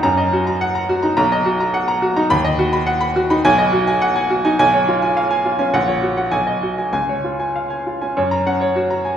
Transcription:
0.03 F#2 A#5
0.17 D#5
0.33 F#4
0.47 A#5
0.61 F#5
0.75 A#5
0.89 F#4
1.03 D#4 A#5
1.17 B1 A#5
1.32 D#5
1.46 F#4
1.60 A#5
1.74 F#5
1.88 A#5
2.02 F#4
2.16 D#4 A#5
2.30 D#2 B5
2.45 D#5
2.59 F#4
2.73 B5
2.86 F#5
3.01 B5
3.16 F#4
3.30 D#4 B5
3.45 B1 G#5
3.58 D#5
3.73 F#4
3.87 G#5
4.01 F#5
4.16 G#5
4.30 F#4
4.45 D#4 G#5
4.59 B1 G#5
4.73 C#5
4.88 F4
5.02 G#5
5.17 F5
5.31 G#5
5.46 F4
5.59 C#4 G#5
5.74 A#1 F#5
5.88 C#5
6.02 F#4
6.17 F#5
6.31 B1 G#5
6.47 D#5
6.63 F#4
6.78 G#5
6.93 C#2 G#5
7.09 C#5
7.24 F4
7.40 G#5
7.56 F5
7.70 G#5
7.87 F4
8.01 C#4 G#5
8.17 F#2 C#5
8.31 A#5
8.47 C#4 F#5
8.61 C#5
8.76 F#4
8.90 A#5
9.05 G#5

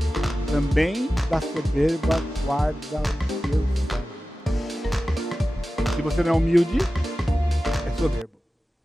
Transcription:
Already playing: A#3 A4
0.01 open hi-hat
0.16 G1 A#3 D4 F4 A4, cross-stick, clap, closed hi-hat
0.25 kick, clap, closed hi-hat
0.48 G1 A#3 D4 F4 A4, open hi-hat
0.63 closed hi-hat
0.71 C2, kick, closed hi-hat
0.95 open hi-hat
1.10 A#1
1.18 kick, clap, closed hi-hat
1.33 G1, cross-stick
1.42 A#3 D4 D#4 G4, open hi-hat
1.56 cross-stick, closed hi-hat
1.65 kick, closed hi-hat
1.80 G1
1.89 open hi-hat
2.03 C2 A#3 D4 D#4 G4, cross-stick, closed hi-hat
2.12 kick, clap, closed hi-hat
2.35 F1, open hi-hat
2.50 closed hi-hat
2.59 F1, kick, closed hi-hat
2.82 open hi-hat
2.97 D#1
3.06 kick, clap, closed hi-hat
3.20 C2, cross-stick
3.29 G#3 C4 D#4 G4, open hi-hat
3.44 kick, cross-stick, closed hi-hat
3.53 C2 G#3 C4 D#4 G#4, kick, closed hi-hat
3.76 open hi-hat
3.91 F1, cross-stick, clap, closed hi-hat
4.46 G1 A#3 D4 F4 A4 D5 F5, kick, closed hi-hat, crash
4.70 open hi-hat
4.84 F1 A#4
4.93 kick, clap, closed hi-hat
5.08 D2, cross-stick
5.17 A#3 D4 F4 A4 D5, open hi-hat
5.31 cross-stick, closed hi-hat
5.40 D5, kick, closed hi-hat
5.55 D1
5.64 open hi-hat
5.78 G1 A#3 D4 F4 A4 D5, cross-stick, closed hi-hat
5.87 kick, clap, closed hi-hat
6.10 G1 D5, open hi-hat
6.25 closed hi-hat
6.34 G1, kick, closed hi-hat
6.57 open hi-hat
6.72 F1
6.81 kick, clap, closed hi-hat
6.96 D2, cross-stick
7.04 A#3 D4 F4 A4, open hi-hat
7.19 kick, cross-stick, closed hi-hat
7.28 D2 A#3 D4 F4 A#4 F5, kick, closed hi-hat
7.51 open hi-hat
7.66 G1 A#3 D4 F4 A4 D5, cross-stick, clap, closed hi-hat
7.75 kick, clap, closed hi-hat
7.98 G1 A#3 D4 F4 A4, open hi-hat
8.13 closed hi-hat

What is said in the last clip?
Também da soberba guarda o teu servo. Se você não é humilde, é soberbo.